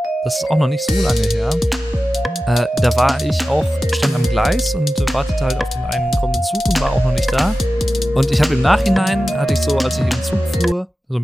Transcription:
0.05 D#5
0.36 C#5
0.46 C5
0.88 A#1 A#4, closed hi-hat, crash
1.09 A#1, closed hi-hat
1.17 closed hi-hat
1.24 closed hi-hat
1.30 closed hi-hat
1.52 closed hi-hat
1.62 A#1, closed hi-hat
1.72 snare, clap, closed hi-hat
1.93 A#1 C#5
2.14 F5, closed hi-hat
2.25 F3, cross-stick
2.36 closed hi-hat
2.41 A#1
2.56 D#5, closed hi-hat
2.77 D#2, closed hi-hat
2.84 closed hi-hat
2.91 closed hi-hat
2.98 closed hi-hat
3.09 snare
3.20 closed hi-hat
3.30 D#2
3.40 C#5, snare, clap, closed hi-hat
3.61 D#2
3.72 C5
3.82 D#2 A#4, closed hi-hat
3.89 cross-stick, closed hi-hat
3.96 closed hi-hat
4.03 D#3, snare, clap, open hi-hat
4.24 G#1 C5, closed hi-hat
4.45 G#1, closed hi-hat
4.52 closed hi-hat
4.59 closed hi-hat
4.66 closed hi-hat
4.87 closed hi-hat
4.98 G#1, closed hi-hat
5.08 snare, clap, closed hi-hat
5.29 G#1 D#5
5.50 F#5, closed hi-hat
5.61 cross-stick
5.71 C2, closed hi-hat
5.92 F5, closed hi-hat
6.13 F1, closed hi-hat
6.34 F2, closed hi-hat
6.55 closed hi-hat
6.60 closed hi-hat
6.65 F1, closed hi-hat
6.71 closed hi-hat
6.76 D#5, snare, clap, closed hi-hat
6.86 cross-stick
6.97 F1
7.07 C#5
7.18 F1 C5, closed hi-hat
7.23 closed hi-hat
7.28 cross-stick, closed hi-hat
7.34 closed hi-hat
7.39 F1, snare, clap, open hi-hat
7.60 A#1 C#3 G#3 A#3 F4 A#4, closed hi-hat
7.81 A#1, closed hi-hat
7.88 closed hi-hat
7.95 closed hi-hat
8.02 closed hi-hat
8.23 closed hi-hat
8.33 A#1, closed hi-hat
8.44 snare, clap, closed hi-hat
8.65 A#1 C#5
8.86 F5, closed hi-hat
8.96 F3, cross-stick
9.07 closed hi-hat
9.12 A#1
9.28 D#3 F#3 F#4 D#5, closed hi-hat
9.49 D#2, closed hi-hat
9.56 closed hi-hat
9.63 closed hi-hat
9.70 closed hi-hat
9.80 snare
9.91 closed hi-hat
10.01 D#2
10.12 C#5, snare, clap, closed hi-hat
10.33 D#2
10.43 C5
10.54 D#2 A#4, closed hi-hat
10.61 cross-stick, closed hi-hat
10.68 closed hi-hat

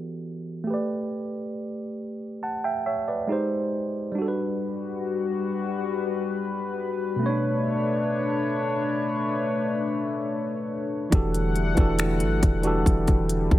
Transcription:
Already playing: E3 B3 F#4 G4 A4 D5
0.64 A3 G4
0.70 B4 D5
2.43 F#5 A5
2.64 E5 G5
2.86 C#5 E5
3.08 B4 D5
3.27 G#3 D#4 G4
3.32 C5
4.12 G3 D4
4.16 G3 F#4 B4
4.22 A4
4.28 B4
7.16 B2 A3
7.21 A3 C#4 D4 C#5
7.26 D4 C#5
11.10 E1 D3 E3 G3 A3 D4 F#4 G4 F#5, kick, closed hi-hat
11.15 A4
11.34 closed hi-hat
11.56 closed hi-hat
11.75 E1 E3 D4 F#4 G4, kick, closed hi-hat
11.80 A4
11.99 finger snap, closed hi-hat
12.20 G1, closed hi-hat
12.43 E1, kick, closed hi-hat
12.62 E3 D4 F#4 G4, closed hi-hat
12.67 A4
12.86 E1, kick, closed hi-hat
13.07 kick, closed hi-hat
13.29 closed hi-hat
13.51 E1, kick

